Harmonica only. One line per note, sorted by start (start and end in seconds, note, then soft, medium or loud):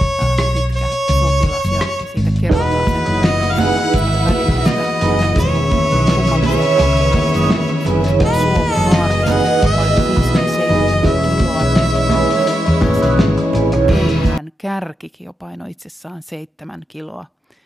0.00 0.70 C#5 medium
0.77 2.13 C#5 medium
2.54 3.26 B4 medium
3.25 3.54 D#5 medium
3.52 3.61 F5 medium
3.60 3.98 F#5 loud
3.96 4.69 E5 loud
4.68 5.38 D#5 medium
5.40 6.41 C#5 loud
6.46 7.83 C#5 medium
8.25 8.73 B4 loud
8.73 8.96 A4 loud
8.95 9.26 D#5 loud
9.25 9.32 F5 medium
9.31 9.65 F#5 loud
9.67 10.39 E5 loud
10.38 11.06 D#5 medium
11.07 13.15 E5 loud